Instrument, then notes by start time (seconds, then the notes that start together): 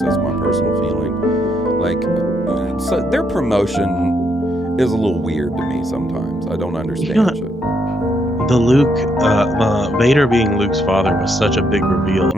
grand piano
Already playing: G3 C4 D4 E4 A4 E5 G5
0.07 G1 D5
0.27 E4
0.44 A3 B4
0.65 A4
0.84 E4
1.05 A3
1.23 B3 A4
1.45 A3
1.65 E4 B4
1.85 A3
2.04 F3 C5
2.27 A3
2.47 C2 D5
2.69 D4
2.87 A#3 E5
3.10 A4
3.31 D4
3.53 A#3
3.74 F2 F5
3.98 C4
4.19 A3
4.42 A4
4.64 C4
4.85 A3
5.09 A#3
5.32 A3
5.52 C4 E5 A5
5.59 C6 A6
5.75 A3
5.94 E3
6.16 A3
6.36 A#3
6.58 A3
6.78 E3
6.99 A3
7.20 A4
7.42 A3
7.62 G#1 A#5
8.01 D#2 A#4
8.40 D#3 C6
8.79 A#3 A#4
9.17 C4 D#5 A#5
9.23 C6 G6
9.54 A#3 G#5
9.93 D#3 C6
10.31 D#2 G5
10.70 D#3 A#4
11.06 G#1 G5
11.43 D#2 G4
11.82 G3 D#6
12.20 C4 G4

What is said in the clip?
That's my personal feeling. Like, uh, so their promotion is a little weird to me sometimes. I don't understand know- it. The Luke, uh, the Vader being Luke's father was such a big reveal.